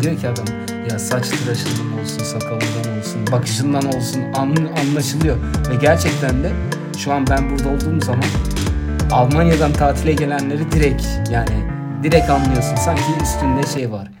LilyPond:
<<
  \new Staff \with { instrumentName = "Grand piano" } { \time 4/4 \key d \minor \tempo 4 = 139 r1 | r1 | r1 | r1 |
r1 | r1 | r1 | f''8 g''4 a''8 bes''8 a''8 bes''8 r8 | }
  \new Staff \with { instrumentName = "Pan flute" } { \time 4/4 \key d \minor r1 | r1 | r1 | r1 |
r1 | r1 | r1 | f''4 e''4 d''2 | }
  \new Staff \with { instrumentName = "String section" } { \time 4/4 \key d \minor r1 | r1 | r1 | r1 |
r1 | r1 | r1 | <d f' a'>1 | }
  \new Staff \with { instrumentName = "Clean electric guitar" } { \clef bass \time 4/4 \key d \minor g,8 g8 bes8 bes4 g8 d8 g,8 | d8 a8 d''8 d''4 a8 f8 d8 | a,8 e8 cis'8 cis'4 e8 cis8 a,8 | d8 a8 d''8 d''4 a8 f8 d8 |
g,8 g8 bes8 bes4 g8 d8 g,8 | d8 a8 d''8 d''4 a8 f8 d8 | a,8 e8 cis'8 cis'4 e8 cis8 a,8 | d8 a8 d''8 d''4 a8 f8 d8 | }
  \new Staff \with { instrumentName = "808-style bass" } { \clef bass \time 4/4 \key d \minor r1 | r1 | r1 | d,8 cis,16 d8. f,8 d8 d,8. d16 r8 |
r8. g,,16 g,,4 g,4~ g,16 g,,8 g,16 | d,8. d8. d,4 d,8. f,16 r8 | r8. a,,16 a,,8. a,16. a,,16. a,,8 r4 | d,8 cis,16 d8. f,8 d8 d,8. d16 r8 | }
  \new DrumStaff \with { instrumentName = "Drums" } \drummode { \time 4/4 hh8. hh16 hh8 hh8 hh8 <hh ss>16 ss16 <hc sn>8 hh32 hh32 <hh sn>32 hh32 | hh8. hh16 hh8 hh8 <hc hh sn>8 hh8 r8 <hh ss>8 | hh8. hh16 hh8 hh8 hh8 <hh ss>8 <hc sn>8 hho8 | <hh bd>8. <hh bd>16 hh8 hh8 <hc hh sn>8 <hh bd>8 r8 <hh ss>8 |
hh8. <hh bd>16 hh8 hh8 hh8 <hh ss>16 ss16 <hc sn>16 bd16 hh32 hh32 <hh sn>32 hh32 | <hh bd>8. <hh bd>16 hh8 hh8 <hc hh sn>8 <hh bd>8 r8 <hh ss>8 | hh8. <hh bd>16 hh8 hh8 hh8 <hh bd ss>8 r4 | <cymc hh bd>8. <hh bd>16 hh8 hh8 <hc hh sn>8 <hh bd>8 r8 <hh ss>8 | }
>>